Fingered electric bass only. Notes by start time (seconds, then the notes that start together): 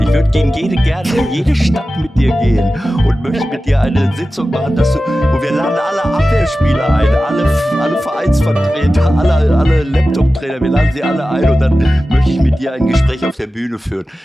0.07 A1
0.21 G#1
0.35 G1
0.77 B1
1.46 D2
2.01 muted fingered electric bass stroke
2.16 B1
2.44 G#1
2.57 G1
2.99 A1
3.68 G1
3.95 G2
4.79 C2
5.22 D2
6.05 muted fingered electric bass stroke
6.19 G1
6.46 muted fingered electric bass stroke
6.61 F1
6.89 C#2
7.01 C2
7.44 D2
8.27 C2
8.40 A2
8.55 G2
8.83 F2
8.95 E2
9.10 D#2
9.23 D2
9.66 C2
9.93 D2
10.21 C2
10.61 muted fingered electric bass stroke
10.76 A1
11.44 D2
11.85 D2
12.13 C2
12.40 D2
12.81 muted fingered electric bass stroke
12.95 C2